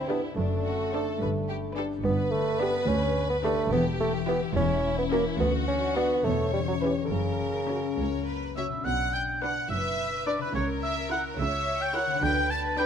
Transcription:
Already playing: D2 G2 B3 D4 E4 G4
0.09 D3 B3 D4 G4 B4
0.36 F#1 F#2 A3 D4
0.65 C4 F#4
0.93 D4 A4 C5
1.20 G1 G2 B4
1.49 B3 G4
1.76 D4 G4 A4 B4
2.04 G1 G2 B3 B4
2.31 D3 A3
2.60 B3 D4 G4 B4
2.88 D2 C#4 G4
3.16 B3
3.30 B3
3.44 D3 A3 D4 G4 B4
3.71 E1 E2 E3 B3 G4
4.00 A3 E4
4.27 B3 E4 G4 B4
4.55 E1 E2 E3 C#4 E4
4.84 C#4
4.98 B3
5.12 A#3 C#4 F#4 A#4
5.39 D2 D3 B3 F#4
5.68 C#4 D4
5.96 B3 D4 F#4 B4
6.25 E1 E2 E3 A3 C#5
6.53 G3 C#4
6.68 F#3
6.82 E3 C#4 G4 B4
7.04 D3
7.11 F#1 F#2 C#3 A#4
7.41 C#3
7.70 C#4 F#4 A#4
7.99 C#2 F#4 C#5
8.28 A#3 B4
8.57 C#3 C#4 F#4 C#5 E5
8.68 B2
8.72 B3
8.77 D4
8.81 F#4 F#5
8.85 B1 B2 F#5
9.13 G5
9.42 D4 B4 F#5
9.70 F#1 F#2 B4 E5
10.27 D4 B4 D5
10.37 C#3
10.42 A#3 B4
10.46 E4
10.51 F#4 C#5
10.55 C#2 C#3 A#4 C#5
10.83 E5
11.11 E4 A#4 F#5
11.39 C#2 C#3 C#5 E5
11.81 G5
11.95 E4 A#4 F#5
12.06 D3
12.11 B3
12.15 D4
12.20 D3 F#4 B4 G5
12.24 D2
12.51 A5
12.78 D4 B4 G5

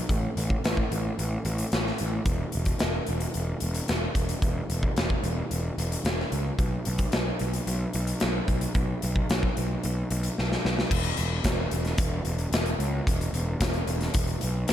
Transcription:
0.09 A1, kick, closed hi-hat
0.37 A1, closed hi-hat
0.50 kick
0.64 A1, snare, closed hi-hat
0.77 kick
0.91 A1, closed hi-hat
1.19 A1, closed hi-hat
1.45 A1, closed hi-hat
1.58 closed hi-hat
1.72 A1, snare, closed hi-hat
1.87 snare
1.98 A1, closed hi-hat
2.25 E1, kick, closed hi-hat
2.52 E1, closed hi-hat
2.65 kick, closed hi-hat
2.79 E1, snare, closed hi-hat
3.06 E1, closed hi-hat
3.20 closed hi-hat
3.34 E1, closed hi-hat
3.60 E1, closed hi-hat
3.74 closed hi-hat
3.88 E1, snare, closed hi-hat
4.15 E1, kick, closed hi-hat
4.29 closed hi-hat
4.42 E1, kick, closed hi-hat
4.70 E1, closed hi-hat
4.83 kick
4.97 E1, snare, closed hi-hat
5.10 kick
5.23 E1, closed hi-hat
5.51 E1, closed hi-hat
5.78 E1, closed hi-hat
5.92 closed hi-hat
6.05 E1, snare, closed hi-hat
6.20 snare
6.32 C#2, closed hi-hat
6.58 B1, kick, closed hi-hat
6.85 B1, closed hi-hat
6.98 kick, closed hi-hat
7.12 B1, snare, closed hi-hat
7.39 B1, closed hi-hat
7.53 closed hi-hat
7.67 B1, closed hi-hat
7.93 B1, closed hi-hat
8.07 closed hi-hat
8.20 B1, snare, closed hi-hat
8.48 B1, kick, closed hi-hat
8.61 closed hi-hat
8.75 B1, kick, closed hi-hat
9.02 B1, closed hi-hat
9.16 kick
9.29 B1, snare, closed hi-hat
9.43 kick
9.57 B1, closed hi-hat
9.83 B1, closed hi-hat
10.10 B1, closed hi-hat
10.23 closed hi-hat
10.38 B1, snare
10.52 snare
10.65 B1, snare
10.79 snare
10.91 E1, kick, crash
11.04 closed hi-hat
11.17 E1, closed hi-hat
11.44 E1, kick, snare, closed hi-hat
11.71 E1, closed hi-hat
11.85 snare, closed hi-hat
11.98 E1, kick, closed hi-hat
12.25 E1, closed hi-hat
12.38 closed hi-hat
12.52 E1, snare, closed hi-hat
12.66 closed hi-hat
12.79 C#2, closed hi-hat
13.07 E1, kick, closed hi-hat
13.21 closed hi-hat
13.33 E1, closed hi-hat
13.61 E1, kick, snare, closed hi-hat
13.74 closed hi-hat
13.87 E1, closed hi-hat
14.01 snare, closed hi-hat
14.14 E1, kick, closed hi-hat
14.28 closed hi-hat
14.41 B1, closed hi-hat
14.68 snare, closed hi-hat

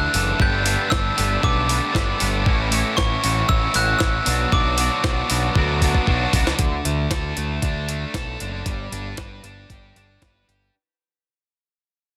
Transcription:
Already playing: D3 E3 A3 D4 A4 F#6
0.14 F#1 D3 E3 A3 D4 A4, open hi-hat
0.38 G1 G2 D3 G3 A3 B3 D4 A4 B4 G6, kick
0.64 G2 D3 G3 A3 B3 D4 A4 B4, open hi-hat
0.90 G1 G2 D3 G3 A3 D4 A4 B4 E6, kick, snare
1.15 G1 G2 D3 G3 A3 B3 D4 A4 B4, open hi-hat
1.42 B1 G2 D3 G3 A3 B3 D4 A4 B4 D6, kick
1.67 G2 D3 G3 A3 B3 D4 A4 B4, open hi-hat
1.92 G1 G2 D3 G3 A3 B3 D4 A4, kick, snare
1.97 B4
2.19 G1 G2 D3 G3 A3 B3 D4 A4 B4, open hi-hat
2.45 A1 A2 E3 A3 C#4 E4 F#4 C#5, kick
2.70 A2 E3 A3 C#4 E4 F#4 C#5, open hi-hat
2.97 A1 A2 E3 A3 E4 F#4 C#5 C#6, kick, snare
3.23 A1 A2 E3 A3 C#4 E4 F#4 C#5, open hi-hat
3.49 A1 E3 A3 C#4 E4 F#4 C#5 E6, kick
3.73 A1 A2 E3 A3 C#4 E4 F#4 C#5 F#6, open hi-hat
3.99 A1 A2 E3 A3 E4 F#4 C#5 E6, kick, snare
4.25 B1 B2 F#3 B3 D4 F#4 D5, open hi-hat
4.52 B1 B2 F#3 B3 D4 F#4 D5 D6, kick
4.78 B2 F#3 B3 D4 F#4 D5, open hi-hat
5.03 B1 B2 F#3 B3 D4 F#4 D5, kick, snare
5.30 B1 B2 F#3 B3 D4 F#4 D5, open hi-hat
5.55 D2 B2 F#3 B3 D4 F#4 D5, kick
5.81 B2 F#3 B3 D4 F#4 D5, kick, open hi-hat
5.94 kick
6.06 B1 B2 F#3 B3 D4 F#4 D5, kick
6.32 C#2 B2 F#3 B3 D4 F#4, kick, open hi-hat
6.36 D5
6.47 snare
6.59 D2 D3, kick, closed hi-hat
6.85 D2 A3, closed hi-hat
7.11 D2 A4, kick, snare, closed hi-hat
7.37 D2 A3, closed hi-hat
7.62 D2 D4, kick, closed hi-hat
7.89 A3, closed hi-hat
8.14 B1 A4, kick, snare, closed hi-hat
8.40 F#1 D4, closed hi-hat
8.66 G1 G3, kick, closed hi-hat
8.92 G1 D4, closed hi-hat
9.17 G1 B4, kick, snare, closed hi-hat
9.43 G1 D4, closed hi-hat
9.70 G1 G4, kick, closed hi-hat
9.96 G1 D4, closed hi-hat
10.22 G1 B4, kick, snare, closed hi-hat
10.48 G1 G4, closed hi-hat

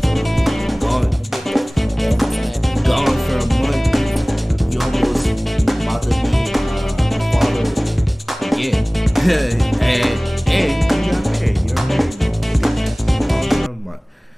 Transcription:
0.03 A1 C4, kick, closed hi-hat, shaker
0.15 A3, snare, shaker
0.25 E4, closed hi-hat
0.37 kick, shaker
0.47 G3, snare, clap, closed hi-hat, shaker
0.59 G3, shaker
0.68 snare, closed hi-hat
0.81 A1, snare, shaker
0.90 closed hi-hat, shaker
1.02 kick, shaker
1.12 kick, closed hi-hat
1.24 shaker
1.34 clap, closed hi-hat, shaker
1.46 G3, snare, shaker
1.55 snare, closed hi-hat
1.67 shaker
1.77 A1 A3, kick, closed hi-hat, shaker
1.89 closed hi-hat, shaker
1.98 A3, closed hi-hat
2.11 kick, shaker
2.20 snare, clap, open hi-hat, shaker
2.32 A3, closed hi-hat, shaker
2.43 closed hi-hat
2.54 A1, shaker
2.63 C4, kick, closed hi-hat, shaker
2.76 snare, shaker
2.85 C2 E4, kick, closed hi-hat
2.97 E1 G3, shaker
3.07 E1, snare, clap, closed hi-hat, shaker
3.19 snare, shaker
3.29 closed hi-hat
3.41 closed hi-hat, shaker
3.50 A1 C4, kick, closed hi-hat, shaker
3.63 A3, snare, shaker
3.72 E4, closed hi-hat
3.85 kick, shaker
3.94 G3, snare, clap, closed hi-hat, shaker
4.06 G3, shaker
4.15 snare, closed hi-hat
4.28 A1, snare, shaker
4.38 closed hi-hat, shaker
4.50 kick, shaker
4.58 E1, kick, closed hi-hat
4.72 shaker
4.81 clap, closed hi-hat, shaker
4.93 G3, snare, shaker
5.03 snare, open hi-hat
5.15 snare, open hi-hat, shaker
5.24 A1 A3, kick, closed hi-hat, shaker
5.37 closed hi-hat, shaker
5.46 A3, closed hi-hat
5.58 kick, shaker
5.68 snare, clap, open hi-hat, shaker
5.80 A3, closed hi-hat, shaker
5.90 closed hi-hat
6.02 A1, shaker
6.11 C4, kick, closed hi-hat, shaker
6.24 snare, shaker
6.33 C2 E4, kick, closed hi-hat
6.46 E1 G3, shaker
6.55 E1, snare, clap, closed hi-hat, shaker
6.67 snare, shaker
6.77 closed hi-hat
6.89 closed hi-hat, shaker
6.98 A1 C4, kick, closed hi-hat, shaker
7.11 A3, snare, shaker
7.20 E4, closed hi-hat
7.33 kick, shaker
7.42 G3, snare, clap, closed hi-hat, shaker
7.54 G3, shaker
7.64 snare, closed hi-hat
7.76 A1, snare, shaker
7.86 closed hi-hat, shaker
7.98 kick, shaker
8.07 kick, closed hi-hat
8.20 shaker
8.29 clap, closed hi-hat, shaker
8.41 G3, snare, shaker
8.52 snare, closed hi-hat
8.64 shaker
8.73 A1 A3, kick, closed hi-hat, shaker
8.85 closed hi-hat, shaker
8.95 A3, closed hi-hat
9.06 kick, shaker
9.16 snare, clap, open hi-hat, shaker
9.29 A3, closed hi-hat, shaker
9.39 closed hi-hat
9.50 A1, shaker
9.60 C4, kick, closed hi-hat, shaker
9.72 snare, shaker
9.81 C2 E4, kick, closed hi-hat
9.94 E1 G3, shaker
10.04 E1, snare, clap, closed hi-hat, shaker
10.16 snare, shaker
10.25 closed hi-hat
10.38 closed hi-hat, shaker
10.46 A1 C4, kick, closed hi-hat, shaker
10.59 A3, snare, shaker
10.68 E4, closed hi-hat
10.81 kick, shaker
10.90 G3, snare, clap, closed hi-hat, shaker
11.02 G3, shaker
11.12 snare, closed hi-hat
11.24 A1, snare, shaker
11.34 closed hi-hat, shaker
11.46 kick, shaker
11.55 E1, kick, closed hi-hat
11.68 shaker
11.77 C2, clap, closed hi-hat, shaker
11.90 G3, snare, shaker
11.99 E1, snare, closed hi-hat
12.11 shaker
12.20 A1 A3, kick, closed hi-hat, shaker
12.33 closed hi-hat, shaker
12.43 A3, closed hi-hat, ride
12.55 kick, shaker
12.64 snare, clap, open hi-hat, shaker
12.76 A3, closed hi-hat, shaker
12.86 closed hi-hat, ride
12.99 A1, shaker
13.08 C4, kick, closed hi-hat, shaker
13.20 snare, shaker
13.29 C2 E4, kick, closed hi-hat, ride
13.42 E1 G3, shaker
13.52 E1, snare, clap, closed hi-hat, shaker

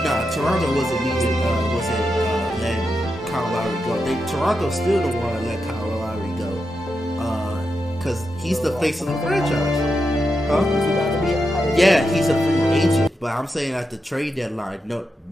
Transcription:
Already playing: E2 G3 C4 G4 C5 E5 E6
0.03 D5 E5 G5
0.20 C5 E5
0.38 E2 G3 C4 G4 C5 E5 G5 C6
0.58 C5 E5
0.73 E5 G5 A5
0.91 C5 E5
1.07 E2 C4 G4 C5 E5 G5
1.27 C5 E5
1.44 E5 G5
1.63 C5 E5
1.79 E2 A4 D5 E5 F5 G5 A5
1.98 C5 E5
2.17 C5 E5 G5
2.34 C5 E5
2.50 E2 E4 G4 E5 G5
2.67 F4 A4 C5 E5 A5
2.85 G4 A#4 E5 G5 A#5
3.03 F3 E4 G4 C5 E5 G5
3.09 C4
3.13 A4
3.18 F4 A4 C5 A5
3.22 F2 A3 C4 C5 A5
3.91 C4 E4 G4 A4 C5 D5 G5
4.25 C5
4.61 C4 F4 A4 C5 D5 F5
4.65 A5
4.99 C5
5.36 A#3 D4 D5
6.10 F2 A3 C4 A4 C5 A5
6.86 C4 A4 C5
9.05 D2 D3 F3 D4 A4 D5 F5
9.24 A3 F4
9.42 F4 D5 F5
9.60 F4 A4
9.78 A3 G4 A4 D5 E5 G5
9.97 F4
10.15 D5 F5 A5
10.34 F4 D6
10.51 A2 G3 F4 G4 D5 E5 G5 A5
10.70 F4 D6
10.87 F4 D5
11.05 F4 D5
11.21 F3 F4 G4 A4 D5 F5
11.41 A3 F4
11.58 F4 A4 D5 E5
11.76 A3 F4
11.93 G1 G2 E3 G3 E4 A#4 D5 E5 G5
12.12 D3 D4
12.28 G3 D4 A#4
12.46 D4 G4
12.62 C4 G4 A#4 C5
12.82 D4 D5
13.00 A#4 G5

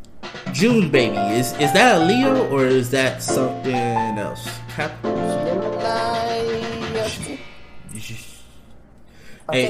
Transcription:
0.23 snare
0.34 snare
0.46 high tom
0.58 high tom
0.70 mid tom
0.81 floor tom
0.93 A#1 A3 C4 D4 F4, brush sweep
1.16 F5
1.28 snare, hi-hat pedal
1.52 snare
1.59 F5
1.63 G5, snare, hi-hat pedal
1.98 B1 F#5, brush sweep
2.22 A3 C#4 D#4 G#4
2.34 D#5, snare, hi-hat pedal
2.57 snare
2.69 snare, hi-hat pedal
2.93 snare
3.04 A#1, brush sweep, snare
3.28 A3 C4 D4 F4 F5, kick, ride
3.40 hi-hat pedal
3.63 snare
3.73 G5, snare, hi-hat pedal
3.96 A5, snare
4.10 A#1, brush sweep
4.45 snare, hi-hat pedal
4.68 snare
4.80 snare, hi-hat pedal
5.03 A#2 A3 C4 D4 F4, snare
5.12 A#1 F3, kick, crash
5.18 A3 F5
5.29 D4
5.38 floor tom
5.45 snare
5.51 F4, floor tom
5.59 A4, snare
5.67 C5
5.72 F5, floor tom
5.79 snare
5.85 A5, floor tom
5.95 C6, snare
6.05 F6, floor tom
6.13 snare
6.19 floor tom
6.28 snare
6.39 floor tom
6.47 snare
6.53 floor tom
6.61 snare
6.72 floor tom
6.81 snare
6.86 floor tom
6.94 snare
7.06 floor tom
7.20 kick, crash

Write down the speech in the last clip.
June baby is is that a Leo or is that something else? Cap. Gemini. I think, I Hey.